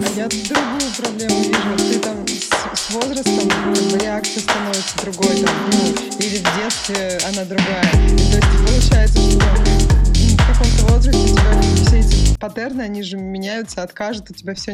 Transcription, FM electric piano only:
1.29 1.76 G#3 medium
1.29 1.76 D#4 medium
1.29 1.76 F4 medium
1.29 1.76 G4 loud
1.78 1.95 G#3 medium
1.78 1.96 D#4 medium
1.78 1.96 F4 medium
1.78 1.96 G4 medium
3.26 3.61 G#3 medium
3.26 3.61 D#4 medium
3.26 3.62 F4 medium
3.26 3.62 G4 loud
3.64 3.98 G#3 medium
3.64 3.98 D#4 medium
3.64 3.99 F4 medium
3.64 3.99 G4 loud
5.22 5.69 G#3 medium
5.22 5.69 A#3 medium
5.22 5.70 C4 medium
5.22 5.70 G4 loud
5.72 5.89 G#3 medium
5.72 5.89 A#3 medium
5.72 5.89 C4 medium
5.72 5.89 G4 medium
7.92 8.66 G#3 loud
7.92 8.67 D#4 medium
7.92 8.67 F4 medium
7.92 8.68 G4 loud
9.16 9.63 G#3 loud
9.16 9.63 D#4 medium
9.16 9.63 F4 medium
9.16 9.63 G4 loud
9.65 9.82 G#3 medium
9.65 9.82 D#4 medium
9.65 9.83 F4 medium
9.65 9.83 G4 loud
11.12 11.48 G#3 medium
11.12 11.48 D#4 medium
11.12 11.48 F4 medium
11.12 11.49 G4 loud
11.51 11.85 G#3 medium
11.51 11.85 D#4 medium
11.51 11.86 F4 medium
11.51 11.86 G4 loud

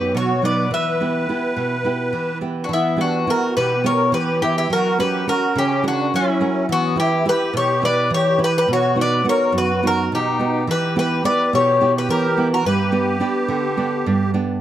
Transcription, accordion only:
0.00 0.13 G4 medium
0.15 0.41 F#4 medium
0.43 0.69 B4 medium
0.72 2.39 B4 medium
2.63 2.70 D4 soft
2.72 2.98 B3 medium
3.00 3.26 D4 medium
3.28 3.54 F#4 medium
3.56 3.83 G4 medium
3.85 4.11 A#4 medium
4.13 4.40 G4 medium
4.42 4.54 E4 medium
4.56 4.69 E4 medium
4.71 4.97 F#4 medium
5.01 5.26 G4 medium
5.29 5.54 F#4 medium
5.58 5.83 C#4 medium
5.85 6.11 D4 medium
6.15 6.66 C#4 medium
6.71 6.96 B3 medium
7.00 7.25 E4 medium
7.28 7.53 G4 medium
7.57 7.82 G4 medium
7.85 8.10 B4 medium
8.14 8.39 G4 loud
8.42 8.54 G4 medium
8.56 8.68 G4 medium
8.72 8.96 F#4 medium
9.00 9.24 B4 medium
9.28 9.53 A#4 medium
9.55 9.81 F#4 medium
9.83 10.09 F#4 medium
10.13 10.64 D#4 medium
10.71 10.95 G4 medium
10.99 11.23 G4 medium
11.26 11.51 B4 medium
11.54 11.92 G4 medium
11.96 12.08 G4 medium
12.10 12.49 G4 medium
12.53 12.65 F#4 medium
12.66 14.31 G4 medium

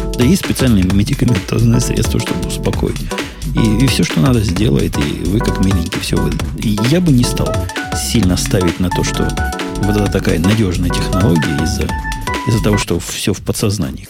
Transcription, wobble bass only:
0.00 0.18 F#1 medium
0.21 0.33 F#2 medium
0.67 0.86 C#2 medium
0.90 1.14 F#1 loud
1.13 1.24 E1 medium
1.59 2.01 F#1 medium
2.04 2.16 C#2 medium
2.43 2.70 F#1 loud
2.73 2.98 G1 loud
2.96 3.07 D1 loud
3.42 3.85 G1 medium
3.88 3.99 G2 medium
4.33 4.52 D2 medium
4.56 4.81 G1 medium
4.79 4.91 D1 medium
5.25 5.68 G1 medium
5.71 5.82 D2 medium
6.09 6.36 G1 loud
6.39 6.64 F#1 loud
6.62 6.74 E1 medium
7.08 7.51 F#1 medium
7.54 7.65 F#2 medium
8.00 8.19 C#2 medium
8.23 8.47 F#1 loud
8.46 8.57 E1 medium
8.91 9.34 F#1 medium
9.37 9.49 C#2 medium
9.75 10.03 F#1 loud
10.06 10.30 G1 loud
10.29 10.40 D1 medium
10.75 11.17 G1 medium
11.20 11.32 G2 medium
11.66 11.85 D2 medium
11.89 12.14 G1 medium
12.12 12.23 D1 medium
12.58 12.82 G1 medium

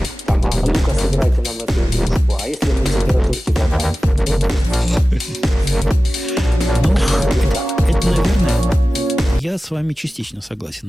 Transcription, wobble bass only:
0.28 0.50 D#1 loud
0.52 0.87 D#1 medium
0.89 1.20 F#1 loud
1.69 2.04 D#1 medium
2.07 2.14 D#1 loud
2.62 3.08 F#1 medium
3.09 3.31 F1 loud
3.56 3.92 D#2 medium
4.03 4.25 F#1 loud
4.27 4.62 F#1 loud
4.64 4.95 A#1 loud
5.44 5.79 F#1 medium
5.82 5.89 F#1 loud
6.38 6.83 A#1 medium
6.84 7.20 F#1 medium
7.22 7.53 F#1 loud
7.78 8.00 F#1 loud
8.02 8.37 F#1 loud
8.39 8.70 A#1 loud
9.19 9.39 F#1 loud

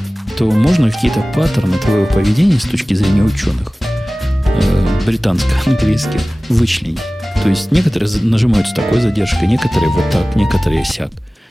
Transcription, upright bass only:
0.00 0.25 G2 medium
0.27 0.50 F2 medium
0.51 muted upright bass stroke soft
0.66 1.04 A2 medium
1.06 1.44 A#2 medium
1.45 1.83 C3 medium
1.84 2.22 G#2 medium
2.24 2.47 A#2 medium
2.48 muted upright bass stroke soft
2.63 2.87 B2 medium
2.88 muted upright bass stroke soft
3.03 3.41 C#2 medium
3.42 3.65 B1 medium
3.67 muted upright bass stroke soft
3.81 4.05 A#1 medium
4.06 muted upright bass stroke soft
4.21 4.44 C2 medium
4.60 4.98 F1 medium
4.99 5.37 A1 medium
5.38 5.62 C2 medium
5.63 muted upright bass stroke soft
5.78 6.16 D2 medium
6.17 6.55 D#2 medium
6.56 6.95 F2 medium
6.96 7.34 F#2 medium
7.35 7.73 G2 medium
7.75 8.13 G#2 medium
8.14 8.52 A2 medium
8.53 8.91 G2 medium
8.92 9.16 C2 medium
9.32 9.70 E2 medium
9.71 10.09 D2 medium
10.10 10.48 C2 medium
10.49 10.88 F1 medium

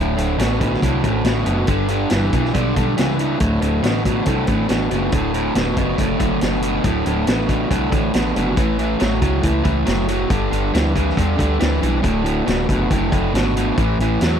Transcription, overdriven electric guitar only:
0.00 0.15 D2 medium
0.00 0.15 A2 medium
0.16 0.36 D2 medium
0.16 0.37 A2 medium
0.38 0.58 D2 medium
0.38 0.59 B2 medium
0.60 0.80 D2 medium
0.60 0.80 B2 medium
0.82 1.02 D2 medium
0.82 1.02 A2 medium
1.03 1.23 D2 medium
1.03 1.23 A2 medium
1.25 1.45 D2 medium
1.25 1.44 B2 medium
1.45 1.66 D2 medium
1.45 1.66 B2 medium
1.67 1.87 G2 medium
1.67 1.88 D3 medium
1.89 2.09 G2 medium
1.89 2.09 D3 medium
2.11 2.31 G2 medium
2.11 2.31 E3 medium
2.32 2.52 G2 medium
2.32 2.53 E3 medium
2.54 2.73 G2 medium
2.54 2.74 D3 medium
2.75 2.95 G2 medium
2.75 2.96 D3 medium
2.97 3.17 G2 medium
2.97 3.17 E3 loud
3.19 3.38 G2 medium
3.19 3.39 E3 medium
3.40 3.60 D2 medium
3.40 3.60 A2 medium
3.61 3.81 D2 medium
3.61 3.82 A2 medium
3.83 4.03 D2 medium
3.83 4.03 B2 medium
4.05 4.25 D2 medium
4.05 4.25 B2 medium
4.26 4.46 D2 medium
4.26 4.46 A2 medium
4.48 4.67 D2 medium
4.48 4.68 A2 medium
4.68 4.88 D2 medium
4.68 4.89 B2 medium
4.91 5.10 D2 medium
4.91 5.11 B2 medium
5.12 5.32 D2 medium
5.12 5.32 A2 medium
5.34 5.53 D2 medium
5.34 5.54 A2 medium
5.55 5.75 D2 medium
5.55 5.75 B2 medium
5.76 5.96 D2 medium
5.76 5.97 B2 medium
5.99 6.17 D2 medium
5.99 6.18 A2 medium
6.18 6.39 D2 medium
6.18 6.39 A2 medium
6.42 6.61 D2 medium
6.42 6.62 B2 medium
6.63 6.82 D2 medium
6.63 6.83 B2 medium
6.84 7.04 D2 medium
6.84 7.04 A2 medium
7.06 7.25 D2 medium
7.06 7.26 A2 medium
7.26 7.47 D2 medium
7.26 7.47 B2 medium
7.49 7.68 D2 medium
7.49 7.69 B2 medium
7.69 7.89 D2 medium
7.69 7.90 A2 medium
7.91 8.11 D2 medium
7.91 8.12 A2 medium
8.14 8.34 D2 medium
8.14 8.34 B2 medium
8.36 8.56 D2 medium
8.36 8.56 B2 medium
8.57 8.77 A2 medium
8.57 8.77 E3 medium
8.79 8.97 A2 medium
8.79 8.98 E3 medium
8.99 9.19 A2 medium
8.99 9.19 F#3 medium
9.21 9.41 A2 medium
9.21 9.41 F#3 medium
9.42 9.62 A2 medium
9.42 9.62 E3 medium
9.64 9.84 A2 medium
9.64 9.84 E3 medium
9.85 10.06 A2 medium
9.85 10.06 F#3 medium
10.08 10.28 A2 medium
10.08 10.28 F#3 medium
10.29 10.49 G2 medium
10.29 10.50 D3 medium
10.51 10.71 G2 medium
10.51 10.71 D3 medium
10.73 10.93 G2 medium
10.73 10.93 E3 medium
10.95 11.15 G2 medium
10.95 11.15 E3 medium
11.17 11.36 G2 medium
11.17 11.37 D3 medium
11.37 11.57 G2 medium
11.37 11.58 D3 medium
11.59 11.79 G2 medium
11.59 11.80 E3 loud
11.81 12.01 G2 medium
11.81 12.01 E3 medium
12.02 12.22 D2 medium
12.02 12.22 A2 medium
12.24 12.44 D2 medium
12.24 12.44 A2 medium
12.46 12.66 D2 medium
12.46 12.66 B2 medium
12.69 12.88 D2 medium
12.69 12.89 B2 medium
12.90 13.10 D2 medium
12.90 13.10 A2 loud
13.12 13.32 D2 medium
13.12 13.32 A2 medium
13.33 13.53 D2 medium
13.33 13.54 B2 medium
13.56 13.76 D2 medium
13.56 13.76 B2 medium
13.78 13.97 A2 medium
13.78 13.97 E3 medium
14.01 14.20 A2 medium
14.01 14.20 E3 medium
14.22 14.40 A2 medium
14.22 14.40 F#3 medium

